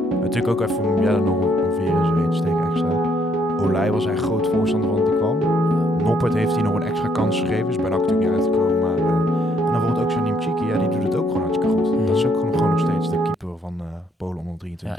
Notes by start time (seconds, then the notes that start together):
Already playing: B3
0.11 F#3 C#4
0.41 F#4
0.70 C#4
0.84 A4
0.97 A3
1.11 F#4
1.27 C#4
1.42 A4
1.58 C#4
1.87 E3 G#4
2.17 B3
2.47 G#4
2.76 B3
2.91 G#4
3.04 B3
3.34 G#4
3.50 B3
3.64 F#3 C#4
3.93 F#4
4.24 C#4
4.39 A4
4.53 A3
4.68 F#4
4.83 C#4
4.97 A4
5.12 C#4
5.41 E3 G#4
5.71 B3
6.00 G#4
6.30 B3
6.44 G#4
6.59 B3
6.89 G#4
7.04 B3
7.18 F#3 C#4
7.49 F#4
7.79 C#4
7.93 A4
8.08 A3
8.24 F#4
8.38 C#4
8.53 A4
8.69 C#4
8.98 E3 G#4
9.27 B3
9.58 G#4
9.88 B3
10.01 G#4
10.16 B3
10.46 G#4
10.60 B3
10.75 F#3 C#4
11.06 F#4
11.35 C#4
11.49 A4
11.64 A3
11.78 F#4
11.93 C#4
12.09 A4
12.24 C#4
12.54 E3 G#4
12.83 B3
13.13 G#4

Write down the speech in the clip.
natuurlijk ook even om Jelle nog een, een veer in zijn reet steken extra. Olij was hij groot voorstander van dat die kwam. Ja. Noppert heeft hij nog een extra kans gegeven. Is bij NAC natuurlijk niet uitgekomen. Maar, eh, dan bijvoorbeeld ook zo'n Niemchiki. Ja, die doet het ook gewoon hartstikke goed. Mhm. Dat is ook gewoon, gewoon nog steeds de keeper van eh, Polen onder 23.